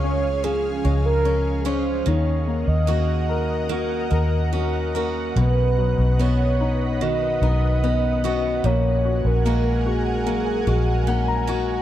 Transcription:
0.00 0.80 C#2 medium
0.00 2.06 C#3 medium
0.00 0.83 G#3 medium
0.00 0.04 C#4 medium
0.00 1.25 C#4 medium
0.00 2.03 C#4 medium
0.00 0.42 C#4 soft
0.00 1.65 F4 soft
0.00 2.03 G#4 medium
0.00 0.45 C#5 medium
0.00 2.03 F5 medium
0.44 2.05 F3 medium
0.44 0.83 C#4 soft
0.44 1.05 G#4 medium
0.84 2.02 C#2 medium
0.84 1.64 G#3 soft
0.84 1.24 C#4 soft
1.06 1.66 A#4 medium
1.25 1.64 C#4 medium
1.25 1.65 C#4 medium
1.65 2.14 G#3 medium
1.65 2.87 C#4 medium
1.65 2.05 C#4 medium
1.65 2.15 F4 medium
1.65 2.09 C5 medium
2.06 2.64 D#2 medium
2.06 5.56 D#3 medium
2.06 5.33 D#3 medium
2.06 5.33 A#4 medium
2.06 2.70 C#5 medium
2.06 5.33 D#5 medium
2.06 8.60 F#5 medium
2.47 4.07 A#3 soft
2.67 4.07 D#2 medium
2.67 3.50 D#5 medium
2.87 3.68 A#3 medium
2.87 4.52 C#4 soft
2.87 3.70 F#4 soft
2.87 4.96 F#4 medium
3.29 4.10 A#4 soft
3.69 4.09 A#3 medium
3.69 4.51 F#4 soft
4.11 5.32 D#2 medium
4.11 4.94 A#3 soft
4.11 4.93 A#4 soft
4.53 4.95 C#4 medium
4.53 5.34 F#4 soft
4.94 5.45 A#3 medium
4.94 6.19 C#4 soft
4.94 6.20 F#4 medium
4.94 5.35 A#4 soft
5.36 5.94 B1 medium
5.36 8.64 B2 medium
5.36 8.61 B2 medium
5.36 8.61 B4 medium
5.36 6.22 B4 medium
5.36 8.61 D#5 medium
5.78 7.38 F#3 soft
5.98 7.38 B1 medium
6.19 7.79 B3 medium
6.19 7.41 B3 soft
6.19 7.83 C#4 soft
6.19 8.25 F#4 medium
6.19 7.04 C#5 loud
6.60 7.41 D#4 soft
7.01 8.72 D#3 medium
7.01 8.23 F#4 medium
7.01 8.67 D#5 loud
7.42 8.60 B1 medium
7.42 8.23 B3 soft
7.42 8.61 D#4 soft
7.84 8.62 B3 medium
7.84 8.24 C#4 medium
8.24 8.72 B3 medium
8.24 9.46 C#4 medium
8.24 8.63 F#4 medium
8.24 9.47 F#4 medium
8.64 9.21 A#1 medium
8.64 11.82 A#2 medium
8.64 9.44 A#3 medium
8.64 11.82 A#4 medium
8.64 9.28 C#5 loud
8.64 11.82 F#5 medium
8.64 11.82 G#5 medium
9.05 9.85 F#4 soft
9.25 10.63 A#1 medium
9.25 9.89 A#4 medium
9.45 10.67 G#3 medium
9.45 10.25 A#3 medium
9.45 11.07 C#4 medium
9.45 11.47 F#4 medium
9.86 10.66 F#4 medium
9.86 11.48 G#4 medium
10.26 11.82 F#3 medium
10.26 11.06 A#3 soft
10.67 11.82 A#1 medium
10.67 11.47 G#3 soft
10.67 11.47 F#4 medium
11.07 11.82 A#3 medium
11.07 11.48 C#4 medium
11.07 11.26 F#5 medium
11.28 11.82 A#5 medium
11.47 11.82 G#3 medium
11.47 11.82 C#4 medium
11.47 11.82 F#4 medium

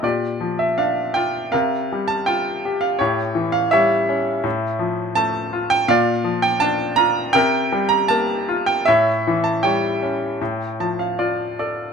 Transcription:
0.03 1.50 A#2 soft
0.03 1.50 G4 soft
0.03 0.63 D5 medium
0.40 1.50 F3 soft
0.59 0.79 E5 soft
0.78 1.51 D4 soft
0.78 1.17 F5 medium
1.14 1.52 F4 soft
1.14 1.50 G5 medium
1.52 2.96 C3 soft
1.52 2.95 A#4 soft
1.52 2.10 F5 medium
1.92 2.98 G3 soft
2.08 2.25 A5 medium
2.26 2.98 F4 soft
2.26 2.83 G5 medium
2.65 2.98 G4 soft
2.81 3.00 F5 medium
2.99 4.41 A2 medium
2.99 4.40 G4 soft
2.99 3.50 C#5 medium
3.35 4.41 E3 soft
3.52 3.72 F5 medium
3.71 4.43 G3 soft
3.71 5.13 C#5 medium
3.71 5.20 E5 medium
4.09 4.44 C#4 soft
4.44 5.85 A2 medium
4.79 5.85 F3 soft
5.15 5.87 A3 soft
5.15 5.72 A5 medium
5.53 5.88 F4 soft
5.70 5.89 G5 medium
5.88 7.30 A#2 medium
5.88 7.31 D5 medium
5.88 6.45 F5 medium
6.24 7.31 F3 soft
6.42 6.61 G5 medium
6.60 7.33 D4 medium
6.60 6.98 A5 medium
6.96 7.34 F4 medium
6.96 7.31 A#5 medium
7.33 8.84 C3 medium
7.33 8.83 A#4 medium
7.33 7.86 G5 medium
7.72 8.84 G3 soft
7.89 8.10 A#5 medium
8.08 8.85 A#3 soft
8.08 8.69 A5 medium
8.49 8.86 F4 soft
8.66 8.87 G5 medium
8.85 10.37 A2 medium
8.85 9.63 C#5 medium
8.85 9.46 E5 medium
9.27 10.38 E3 soft
9.44 9.64 A5 medium
9.63 10.38 G3 soft
9.63 11.56 C#5 soft
9.63 11.55 G5 medium
10.02 10.39 C#4 soft
10.41 11.92 A2 medium
10.80 11.92 F3 soft
10.80 10.98 A5 soft
10.99 11.18 F5 soft
11.19 11.92 F4 soft
11.19 11.56 D5 soft
11.59 11.92 A4 soft
11.59 11.92 D5 soft

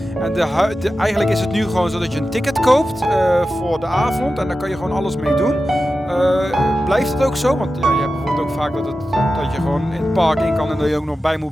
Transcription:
0.00 1.14 A2 soft
0.00 1.22 E3 soft
0.00 0.19 A3 soft
0.00 0.54 C#4 soft
0.00 1.22 E4 soft
0.00 0.68 A4 soft
0.16 0.74 A3 soft
0.16 1.18 C#5 medium
0.54 1.07 C#4 soft
0.88 1.19 A3 soft
1.16 3.92 A2 medium
1.16 2.57 E5 medium
1.65 2.40 A3 soft
2.12 2.87 C#4 soft
2.56 3.33 E4 soft
2.56 3.04 A5 medium
3.02 3.78 A4 soft
3.02 3.95 G#5 medium
3.51 3.96 E4 soft
3.93 6.53 D2 medium
3.93 5.28 F#5 medium
4.41 5.11 D3 soft
4.85 5.55 A3 soft
5.26 5.98 C#4 soft
5.26 5.71 D5 medium
5.69 6.40 D4 soft
5.69 6.55 F#5 medium
6.14 6.57 C#4 soft
6.54 9.12 D2 medium
6.54 7.85 G#5 medium
6.99 7.69 D3 soft
7.42 8.12 B3 soft
7.83 8.56 E4 soft
7.83 8.28 C#6 loud
8.27 8.99 D4 soft
8.27 9.14 B5 medium
8.73 9.16 E4 soft
9.13 10.88 C#2 medium
9.13 10.39 A5 medium
9.58 10.24 E3 soft
9.99 10.65 A3 medium
10.37 10.88 E4 medium
10.37 10.79 E5 medium
10.80 10.88 A3 medium

